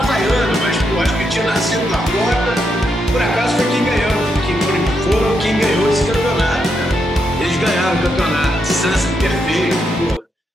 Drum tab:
CC |----------------|x---------------|----------------|----------------|
HH |o---o---o---o---|----o---o---o---|o---o---o---o---|o---o---o---o---|
SD |-o--o-------o---|-o--o-------oo--|-o--o-------oo--|----o-------oo--|
BD |o-o---o-o------o|o-o---o-o------o|o-o---o-o------o|o-o---o-o------o|

CC |----------------|
HH |o---o---o---o---|
SD |----o-------oo--|
BD |o-o---o-o------o|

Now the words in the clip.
havaiano, mas pô, acho que tinha nascido na Flórida, por acaso foi quem ganhou, que foram, quem ganhou esse campeonato, né? Eles ganharam o campeonato, Sunset perfeito, pô.